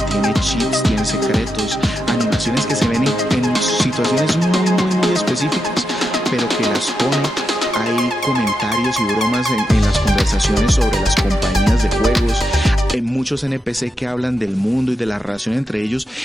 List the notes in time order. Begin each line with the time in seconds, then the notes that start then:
Already playing: C3 G3 C4 D#4 G4 D#5, riser
0.11 D#5, open hi-hat
0.24 G5, shaker
0.36 C6, kick, snare, shaker
0.48 G5, shaker
0.60 G4, open hi-hat
0.73 D#5, shaker
0.85 D#5, kick, snare, shaker
0.97 G5, shaker
1.09 G5, open hi-hat
1.22 G4, shaker
1.34 G4, kick, snare, shaker
1.47 G4, shaker
1.59 G4, open hi-hat
1.71 G5, shaker
1.83 G#2 G#3 D#4 G#4 C5 C6, kick, snare, shaker
1.96 G#5, shaker
2.08 G#4, snare, open hi-hat
2.20 D#5, shaker
2.32 D#5, kick, snare, shaker
2.45 G#5, shaker
2.57 C6, snare, open hi-hat
2.66 G#5 A#5, shaker
2.77 C6
2.81 C6, kick, snare, shaker
2.94 G#5, shaker
3.06 G#4, snare, open hi-hat
3.19 D#5, shaker
3.31 D#5, kick, snare, shaker
3.43 G#5, shaker
3.55 C6, snare, open hi-hat
3.68 G#5, shaker
3.80 C6, kick, snare, shaker
3.93 G#5, shaker
4.04 G#4, snare, open hi-hat
4.17 D#5, shaker
4.29 D#5, kick, snare, shaker
4.42 G#5, shaker
4.54 C6, snare, open hi-hat
4.66 G#5, shaker
4.78 C6, kick, snare, shaker
4.91 G#5, shaker
5.03 G#4, snare, open hi-hat
5.15 D#5, shaker
5.27 D#5, kick, snare, shaker
5.40 G#5, shaker
5.52 C6, snare, open hi-hat
5.65 G#5, shaker
5.77 F2 F3 F4 G#4 C6, kick, snare, shaker
5.89 G#5, snare, shaker
6.01 G#4, snare, open hi-hat
6.10 D#5 G#5, snare, shaker
6.26 C6, kick, snare, shaker
6.37 C5 G#5, snare, shaker
6.50 G#4, snare, open hi-hat
6.63 D#5, snare, shaker
6.75 C6, kick, snare, shaker
6.88 G#5, snare, shaker
7.00 G#4, snare, open hi-hat
7.12 D#5, snare, shaker
7.24 C6, kick, snare, shaker
7.37 G#5, snare, shaker
7.49 G#4, snare, open hi-hat
7.61 D#5, snare, shaker
7.73 C6
7.86 G#5
7.98 C6
8.11 G#5
8.22 C6
8.35 G#5
8.47 C6
8.60 G#5
8.72 C6
8.84 G#5
8.96 C6
9.09 G#5
9.21 C6
9.34 G#5
9.45 C6
9.58 G#5
9.70 G4, kick, crash, sub drop, shaker
9.83 D5, shaker
9.95 G1 D5 G5, open hi-hat
10.07 G1 D5 G5, shaker
10.19 A#5, kick, clap, shaker
10.32 G5, shaker
10.44 G1 G4, open hi-hat
10.56 G1 D5, shaker
10.68 D5, kick, shaker
10.81 G5, shaker
10.93 G1 A#5, open hi-hat
11.06 G1 G5, shaker
11.18 G4, kick, clap, shaker
11.30 D5, shaker
11.37 A#5
11.42 G1 D5, open hi-hat
11.55 G1 G5, shaker
11.67 A#5, kick, shaker
11.79 G5, shaker
11.91 G1 G4, open hi-hat
12.04 G1 D5, shaker
12.16 D5, kick, clap, shaker
12.29 G5, open hi-hat, shaker
12.40 G1 A#5, open hi-hat
12.53 D2 G5, shaker
12.65 G4, kick, shaker
12.78 D5, shaker
12.90 G1 D5, open hi-hat